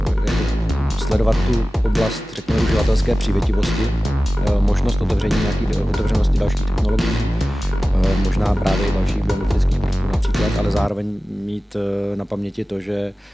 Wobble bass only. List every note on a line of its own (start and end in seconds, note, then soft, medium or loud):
0.28 0.68 A1 loud
2.48 2.78 C#2 loud
2.79 2.99 F#1 loud
3.00 3.10 F#1 loud
3.63 4.04 A1 medium
5.00 5.40 F#1 loud
5.42 5.61 F#1 loud
5.63 6.13 F#1 loud
6.15 6.34 F#1 loud
6.36 6.45 F#1 loud
6.99 7.39 A1 loud
8.36 8.65 F#1 loud
9.08 9.49 G#1 loud
9.51 9.70 F#1 medium
9.71 9.81 F#1 loud
10.34 10.75 A1 loud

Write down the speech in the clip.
jako sledovat tu oblast, řekněme, uživatelské přívětivosti, možnost otevření nějaký otevřenosti dalších technologií, Eh, možná právě i dalších biometrických prvků například, ale zároveň mít eh, na paměti to, že